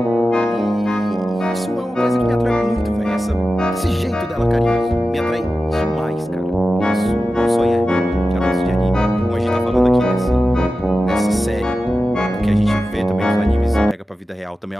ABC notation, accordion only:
X:1
M:2/4
L:1/8
Q:"Swing" 1/4=112
K:Ebm
V:1 name="Accordion"
z [A,=CE] z [A,CE] | z [G,B,E] z [G,B,E] | z [F,B,=D] z [F,B,D] | z [G,B,E] z [G,B,E] |
z [F,B,=D] z [F,B,D] | z [G,B,E] z2 | [K:F#] z [F,A,C] z [F,A,C] | z [F,A,C] z [F,A,C] |
z [F,B,D] z [F,B,D] | z [F,B,D] z [F,B,D] | z [F,A,C] z [F,A,C] | z [E,G,C] z [E,G,C] |
z [F,A,C] z [F,A,C] |]